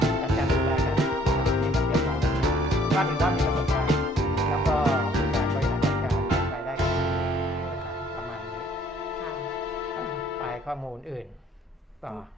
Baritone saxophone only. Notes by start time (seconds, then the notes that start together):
0.29 A2
0.49 C3
1.26 G2
2.23 A2
2.43 D2
3.20 F2
4.17 G2
4.37 G2
5.14 A2
6.11 G2
6.30 F2
6.79 F2